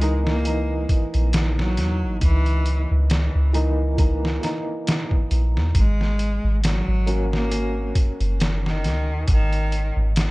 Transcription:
0.00 0.86 C#2 medium
0.00 0.40 E3 medium
0.00 0.18 G#3 loud
0.00 0.41 A#3 medium
0.00 0.41 D#4 loud
0.00 closed hi-hat medium
0.26 0.84 A#3 loud
0.26 snare medium
0.44 3.49 E3 medium
0.44 3.50 A#3 medium
0.44 3.50 D#4 medium
0.44 closed hi-hat medium
0.89 kick loud
0.89 closed hi-hat medium
1.14 1.79 A#1 medium
1.14 closed hi-hat soft
1.33 snare loud
1.33 closed hi-hat medium
1.59 2.17 F#3 loud
1.59 snare medium
1.77 2.05 E2 medium
1.77 snare soft
1.77 closed hi-hat medium
2.03 2.20 G#1 medium
2.21 2.86 C#2 loud
2.21 2.84 E3 loud
2.21 kick loud
2.21 closed hi-hat medium
2.46 closed hi-hat soft
2.66 closed hi-hat medium
2.91 3.29 C#2 medium
3.10 snare loud
3.10 closed hi-hat medium
3.35 4.39 C#2 medium
3.53 3.93 E3 medium
3.53 3.94 A#3 medium
3.53 3.94 D#4 loud
3.53 closed hi-hat medium
3.97 4.38 E3 medium
3.97 4.38 A#3 medium
3.97 4.39 D#4 medium
3.97 kick loud
3.97 closed hi-hat medium
4.25 snare medium
4.41 5.72 E3 medium
4.41 5.72 A#3 medium
4.41 5.73 D#4 medium
4.41 snare soft
4.41 closed hi-hat medium
4.87 snare loud
4.87 closed hi-hat medium
5.11 kick medium
5.31 5.58 A#1 medium
5.31 closed hi-hat medium
5.56 5.73 E2 medium
5.56 snare soft
5.75 6.39 G#1 loud
5.75 6.56 G#3 loud
5.75 kick loud
5.75 closed hi-hat medium
6.01 snare soft
6.19 closed hi-hat medium
6.44 6.82 G#1 loud
6.64 7.25 F#3 medium
6.64 snare loud
6.64 closed hi-hat medium
6.88 7.92 G#1 medium
7.06 7.46 A#3 medium
7.06 7.47 C#4 medium
7.06 7.47 F#4 loud
7.06 closed hi-hat medium
7.33 7.90 A#3 medium
7.33 snare medium
7.50 10.31 A#3 medium
7.50 10.31 C#4 medium
7.50 10.31 F#4 medium
7.50 closed hi-hat medium
7.95 kick loud
7.95 closed hi-hat medium
8.21 8.85 F#1 medium
8.21 closed hi-hat soft
8.40 snare loud
8.40 closed hi-hat medium
8.66 9.23 D#3 medium
8.66 snare medium
8.84 9.10 C#2 medium
8.84 snare soft
8.84 closed hi-hat medium
9.09 9.26 D#2 medium
9.28 9.92 G#1 loud
9.28 9.90 D#3 loud
9.28 kick loud
9.28 closed hi-hat medium
9.53 closed hi-hat soft
9.72 closed hi-hat medium
9.97 10.31 G#1 medium
10.16 snare loud
10.16 closed hi-hat medium

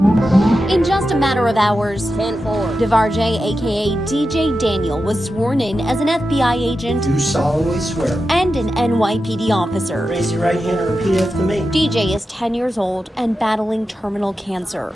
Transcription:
0.06 0.30 E1 loud
0.06 2.90 E3 medium
0.06 0.31 E4 medium
0.30 0.42 G3 medium
0.30 0.79 E4 medium
0.42 0.51 A3 medium
0.52 0.89 E1 medium
0.52 0.98 A3 medium
0.76 1.25 E4 soft
0.76 0.92 F4 medium
0.91 1.02 E1 medium
0.91 1.73 G4 loud
1.00 1.25 C2 loud
1.00 1.93 C3 medium
1.25 1.48 G2 medium
1.25 1.71 E4 medium
1.48 1.96 G3 medium
1.62 1.84 A2 medium
1.71 2.20 E4 medium
1.95 2.18 A1 medium
1.95 3.37 A2 medium
1.95 2.42 E4 medium
2.20 2.66 C4 medium
2.42 2.77 A1 medium
2.42 3.82 A3 medium
2.42 2.88 E4 medium
2.67 3.85 C4 medium
2.79 3.01 A1 medium
2.91 3.60 E3 medium
2.91 3.41 E4 medium
3.13 3.36 E2 medium
3.38 3.61 C3 medium
3.38 3.61 D4 medium
3.49 3.72 B1 medium
3.61 3.84 D3 medium
3.61 3.67 E4 loud
3.84 4.07 E1 loud
3.84 6.67 E3 medium
3.84 4.09 G4 loud
4.07 4.55 E4 medium
4.07 5.49 A4 loud
4.32 4.65 E1 medium
4.32 4.76 A3 medium
4.55 5.50 E4 medium
4.67 4.78 E1 medium
4.79 5.01 C2 loud
4.79 5.70 C3 medium
5.02 5.24 G2 medium
5.02 5.71 G4 medium
5.26 5.73 G3 medium
5.38 5.60 A2 medium
5.51 5.97 E4 medium
5.73 5.95 A1 loud
5.73 7.61 A2 medium
5.73 6.17 E4 medium
5.98 6.43 C4 medium
6.18 6.53 A1 medium
6.18 7.13 A3 medium
6.18 6.62 E4 medium
6.44 7.61 C4 soft
6.57 6.78 A1 medium
6.65 7.59 E3 medium
6.65 6.71 E4 medium
6.88 7.11 E2 medium
6.88 7.33 G4 loud
7.14 7.58 A3 medium
7.26 7.48 G2 medium
7.34 7.40 F4 loud
7.57 7.82 E1 loud
7.57 8.06 E3 medium
7.57 7.92 E4 medium
7.83 7.97 G3 medium
7.95 8.54 A3 soft
7.95 8.00 E4 medium
8.07 8.40 E1 medium
8.07 8.30 E3 medium
8.07 8.31 D4 medium
8.30 8.54 D3 medium
8.30 9.23 E4 medium
8.43 8.53 E1 medium
8.54 8.76 C2 loud
8.54 9.45 C3 medium
8.77 9.00 G2 medium
8.77 8.98 G3 medium
8.99 9.47 G3 medium
9.14 9.35 A2 medium
9.24 9.95 E4 medium
9.24 9.45 E4 medium
9.47 11.34 A2 medium
9.47 9.59 A2 loud
9.47 9.70 C4 medium
9.71 9.83 G2 medium
9.71 10.16 C4 medium
9.93 10.06 A2 medium
9.93 10.87 A3 medium
9.93 10.39 G4 medium
10.17 10.41 A2 medium
10.17 11.35 C4 medium
10.40 11.33 E3 medium
10.40 10.62 A4 medium
10.62 11.10 E4 medium
10.62 11.10 A4 loud
10.88 10.99 A2 loud
10.88 11.32 A3 medium
11.00 11.11 A2 medium
11.08 11.23 G2 medium
11.08 12.17 E4 medium
11.08 11.32 F4 loud
11.33 11.46 E2 loud
11.33 12.17 E3 medium
11.33 11.56 A3 medium
11.33 11.55 E4 loud
11.57 11.80 D2 medium
11.57 11.70 G3 medium
11.57 12.17 E4 medium
11.70 11.80 A3 medium
11.81 12.03 A2 medium
11.81 12.03 A3 medium
12.04 12.17 C#2 medium
12.04 12.16 G3 medium

